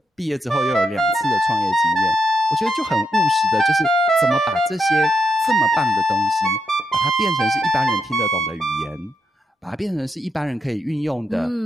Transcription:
0.50 0.73 D5 medium
0.74 0.84 E5 medium
0.97 1.12 F5 medium
1.14 1.20 A#5 medium
1.23 1.71 A5 medium
1.72 1.92 A#5 medium
1.95 2.67 A5 medium
2.66 2.87 C6 medium
2.91 3.00 A#5 medium
3.13 3.61 A5 medium
3.60 3.81 G5 medium
3.84 4.08 F5 medium
4.08 4.29 E5 medium
4.30 4.52 D5 medium
4.55 4.66 F5 medium
4.80 5.03 G5 medium
5.03 5.51 A5 medium
5.50 5.74 A#5 medium
5.73 6.46 A5 medium
6.45 6.55 C#6 medium
6.69 6.79 D6 medium
6.92 7.41 C6 medium
7.39 7.62 G5 medium
7.63 7.88 A5 medium
7.88 7.99 C6 medium
8.12 8.46 C#6 medium
8.61 8.83 D6 medium

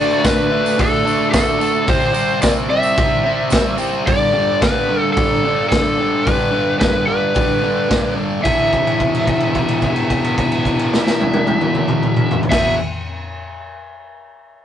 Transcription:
0.00 0.23 D3 medium
0.00 0.24 A3 medium
0.00 0.24 D4 medium
0.00 0.26 D5 loud
0.11 tambourine soft
0.24 0.50 D3 medium
0.24 0.50 A3 medium
0.24 0.51 D4 medium
0.24 0.80 B4 medium
0.24 kick loud
0.24 snare loud
0.24 open hi-hat medium
0.24 tambourine loud
0.38 tambourine soft
0.51 0.77 D3 medium
0.51 0.77 A3 medium
0.51 0.78 D4 medium
0.66 tambourine medium
0.78 1.04 D3 medium
0.78 1.05 A3 medium
0.78 1.06 D4 medium
0.78 1.30 A4 medium
0.78 kick loud
0.78 open hi-hat medium
1.05 1.31 D3 medium
1.05 1.32 A3 loud
1.05 1.32 D4 loud
1.05 tambourine medium
1.31 1.58 D3 medium
1.31 1.58 A3 medium
1.31 1.59 D4 medium
1.31 1.88 A4 medium
1.31 kick loud
1.31 snare loud
1.31 open hi-hat medium
1.31 tambourine loud
1.59 1.85 D3 medium
1.59 1.85 A3 medium
1.59 1.86 D4 medium
1.59 tambourine medium
1.75 tambourine soft
1.87 2.12 C3 medium
1.87 2.14 G3 loud
1.87 2.13 C4 loud
1.87 2.42 C5 loud
1.87 kick loud
1.87 open hi-hat medium
1.87 tambourine soft
2.00 tambourine soft
2.14 2.40 C3 medium
2.14 2.41 G3 medium
2.14 2.41 C4 medium
2.14 tambourine medium
2.28 tambourine soft
2.42 2.68 C3 medium
2.42 2.69 G3 medium
2.42 2.69 C4 medium
2.42 2.50 D5 loud
2.42 kick loud
2.42 snare loud
2.42 open hi-hat medium
2.42 tambourine loud
2.69 2.96 C3 medium
2.69 2.97 G3 medium
2.69 2.97 C4 medium
2.69 3.75 E5 loud
2.83 tambourine medium
2.96 3.23 C3 medium
2.96 3.25 G3 medium
2.96 3.25 C4 medium
2.96 kick loud
2.96 open hi-hat medium
2.96 tambourine soft
3.25 3.49 C3 medium
3.25 3.51 G3 medium
3.25 3.51 C4 medium
3.50 3.76 C3 medium
3.50 3.77 G3 medium
3.50 3.77 C4 medium
3.50 kick loud
3.50 snare loud
3.50 open hi-hat medium
3.50 tambourine loud
3.77 4.04 C3 medium
3.77 4.05 G3 medium
3.77 4.04 C4 medium
3.77 tambourine medium
4.05 4.33 G2 medium
4.05 4.33 D3 loud
4.05 4.34 G3 medium
4.05 4.63 D5 loud
4.05 kick loud
4.05 open hi-hat medium
4.33 4.61 G2 medium
4.33 4.61 D3 medium
4.33 4.62 G3 medium
4.61 4.89 G2 medium
4.61 4.88 D3 medium
4.61 4.90 G3 medium
4.61 5.12 B4 medium
4.61 kick loud
4.61 snare loud
4.61 open hi-hat medium
4.90 5.16 G2 medium
4.90 5.16 D3 medium
4.90 5.17 G3 medium
5.13 5.65 A4 medium
5.17 5.44 G2 medium
5.17 5.45 D3 loud
5.17 5.47 G3 medium
5.17 kick loud
5.17 open hi-hat medium
5.45 5.71 G2 medium
5.45 5.71 D3 medium
5.45 5.73 G3 loud
5.69 5.98 G2 medium
5.69 5.98 D3 medium
5.69 6.21 A4 medium
5.69 kick loud
5.69 snare loud
5.69 open hi-hat medium
5.74 6.00 G3 medium
5.99 6.25 G2 medium
5.99 6.25 D3 medium
5.99 6.26 G3 medium
6.22 6.74 B4 loud
6.26 6.51 G2 loud
6.26 6.51 D3 loud
6.26 6.52 G3 loud
6.26 kick loud
6.26 open hi-hat medium
6.52 6.78 G2 medium
6.52 6.79 D3 medium
6.52 6.79 G3 medium
6.79 7.06 G2 medium
6.79 7.07 D3 medium
6.79 7.08 G3 loud
6.79 7.06 B4 medium
6.79 kick loud
6.79 snare loud
6.79 open hi-hat soft
7.07 7.33 G2 medium
7.07 7.34 D3 medium
7.07 7.35 G3 medium
7.07 8.13 B4 medium
7.35 7.61 G2 medium
7.35 7.61 D3 medium
7.35 7.62 G3 medium
7.35 kick loud
7.35 open hi-hat medium
7.62 7.88 G2 medium
7.62 7.89 D3 medium
7.62 7.89 G3 medium
7.89 8.14 G2 medium
7.89 8.15 D3 medium
7.89 8.15 G3 medium
7.89 kick loud
7.89 snare loud
7.89 open hi-hat medium
8.15 8.40 G2 medium
8.15 8.42 D3 medium
8.15 8.42 G3 medium
8.41 12.42 E2 medium
8.41 12.43 B2 medium
8.41 12.44 E3 medium
8.41 12.39 E5 medium
8.45 kick medium
8.45 crash medium
8.73 kick medium
8.73 crash soft
8.87 crash soft
9.00 kick medium
9.00 crash soft
9.15 crash soft
9.27 kick medium
9.27 crash medium
9.40 crash soft
9.55 kick medium
9.55 crash soft
9.68 crash soft
9.82 kick medium
9.82 crash soft
9.96 crash soft
10.10 kick medium
10.10 crash soft
10.24 crash soft
10.38 kick medium
10.38 crash soft
10.52 crash medium
10.65 kick medium
10.65 crash soft
10.79 crash soft
10.94 snare medium
11.07 snare medium
11.21 high tom medium
11.34 high tom loud
11.47 high tom loud
11.61 mid tom loud
11.75 mid tom loud
11.88 mid tom loud
12.03 mid tom medium
12.17 mid tom medium
12.31 floor tom loud
12.43 floor tom loud
12.49 12.74 E2 medium
12.49 12.76 B2 medium
12.49 12.73 E5 medium
12.49 kick loud
12.49 snare medium
12.49 crash medium
12.53 12.76 E3 loud

